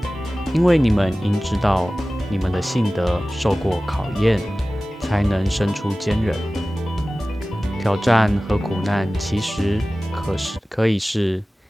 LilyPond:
<<
  \new Staff \with { instrumentName = "Clean electric guitar" } { \time 7/8 \key e \minor \tempo 4 = 138 c''16 g'16 a'16 g'16 b'8 a'16 b'8 e''16 c''16 b'16 g'16 b'16~ | b'16 a'8 b'16 d''16 c''16 d''16 b'16 a'16 g'16 b'16 b'16 a'8 | c''16 g'16 a'16 g'16 b'8 a'16 b'8 f''16 d''16 b'16 a'16 b'16~ | b'16 a'8 b'16 d''16 c''16 d''16 b'16 a'16 g'16 b'16 b'16 a'8 |
b'16 fis'16 a'16 g'16 b'8 a'16 b'8 fis''16 d''16 b'16 g'16 b'16~ | b'16 a'8 b'16 d''16 c''16 d''16 b'16 a'16 g'16 b'16 b'16 a'8 | g'16 a'16 b'16 d''16 b'8 g'16 a'8 b'8 e''16 d''16 b'16 | }
  \new Staff \with { instrumentName = "Clean electric guitar" } { \time 7/8 \key e \minor << { <b c' e'>8 c'4 b8 fis'8 c'8 e'8 | <b c' e'>8 c'4 b8 fis'8 c'8 e'8 | <c' e'>8 e'4 c'8 e'8 e'8 e'8 | <c' e'>8 e'4 c'8 e'8 e'8 e'8 |
<g d' g'>8 d'4 g2 | <b d' fis'>8 b16 d'8. b2 | <e g d' g'>8 b16 d'8. g8 e'8 d'8 g8 | } \\ { c4. e4. g,8 | c4. e4. g,8 | d4. a4. a,8 | d4. a4. a,8 |
e,4. e4 e,8 fis,8 | g,4. d8 a,8 g,8 fis,8 | e,4 e2~ e8 | } >> }
  \new Staff \with { instrumentName = "Fingered electric bass" } { \clef bass \time 7/8 \key e \minor c,4 c,16 c,8. a,8 g,8 r16 e,16 | b,,8 r8 c,16 c,8 r16 g,16 c8 r8. | d,4 d,16 d,8. c8 a,,8 r16 g,16 | c,8 r8 d,16 d,8 r16 a,,16 d8 r8. |
e,4 e,16 e,8. d8 b,,8 r16 a,16 | g,8 r8 g,16 g,8 r16 d,16 g8 r8. | e,8 r8 e,8. e,8. d,8 r16 e,16 | }
  \new DrumStaff \with { instrumentName = "Drums" } \drummode { \time 7/8 <hh bd>8 <hh sn>8 <hh sn>8 hh8 <hh bd>8 hh8 hh8 | <hh bd>8 <hh sn>8 <hh sn>8 <hh bd sn>8 <hh bd>8 <hh sn>8 hh8 | <hh bd>8 hh8 <hh sn>8 hh8 <hh bd>8 hh8 <hh sn>8 | <hh bd>8 hh8 <hh sn>8 <hh bd>8 <hh bd>8 hh8 hh8 |
<hh bd>8 <hh sn>8 <hh sn>8 hh8 <hh bd>8 hh8 hh8 | <hh bd>8 hh8 <hh sn>8 <hh bd>8 <bd tommh>16 tommh8 sn16 tomfh16 tomfh16 | <hh bd>8 hh8 <hh sn>8 <hh bd>8 hh8 hh8 hh8 | }
>>